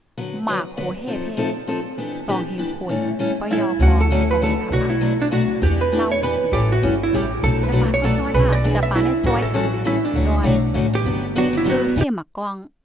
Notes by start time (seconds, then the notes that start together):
0.17 D3 F#3 B3 F#4 B4
0.48 D3 F#3 B3 F#4 B4
0.77 D3 F#3 B3 F#4 B4
1.07 F3 C4 D#4 A4
1.37 F3 C4 D#4 A4
1.67 F3 C4 D#4 A4
1.97 E3 B3 D4 G4
2.29 E3 B3 D4 G4
2.58 E3 B3 D4 G4
2.89 A2 E3 G3 C#4 E4 A4
3.19 A2 E3 G3 C#4 E4 A4
3.50 A2 E3 G3 C#4 E4 A4
3.79 D2 D3 F#3 A3 C#4 F#4
4.01 A4
4.11 D3 F#3 A3 C#4 F#4
4.31 B4
4.41 D3 F#3 A3 C#4 F#4 A4
4.71 B1 B2 F#3 A3 D4 F#4
4.90 E4
5.01 B2 F#3 A3 D4 F#4
5.22 D4
5.31 B2 F#3 A3 D4 F#4
5.62 E2 E3 B3 D4 G4
5.81 B4
5.92 E3 B3 D4 G4
6.12 C#5
6.23 E3 B3 D4 G4 B4
6.52 A1 E3 G3 C#4 E4 G4 A4
6.72 F#4
6.83 G1 E3 G3 C#4 E4 A4
7.03 E4
7.13 A1 E3 G3 C#4 E4 G4 A4
7.43 B1 B2 F#3 A3 D4 F#4 A4
7.63 B4
7.72 B2 F#3 A3 D4 F#4
7.94 C#5
8.03 B2 F#3 A3 D4 F#4 A4
8.34 B1 B2 E3 B3 D4 G#4 B4
8.52 D5
8.64 B2 E3 B3 D4 G#4
8.83 E5
8.95 B2 E3 B3 D4 E4 G#4
9.23 A1 E3 G3 C#4 E4 F#4 A4
9.42 A4
9.53 E3 G3 C#4 E4 F#4 A4
9.84 E3 G3 C#4 E4 A4
10.05 D4
10.14 D2 D3 F#3 A3 C#4 F#4
10.43 B1 D3 F#3 A3 C#4 F#4
10.74 A1 D3 F#3 A3 C#4 F#4
10.93 B3 G4
11.04 G1 D3 F#3 B3 D4 G4
11.36 D3 F#3 B3 D4 F#4 G4
11.53 G3
11.57 E4
11.64 D3 F#3 B3 D4 G4
11.70 F#4
11.96 E1 E3 B3 D4 G4
12.01 G4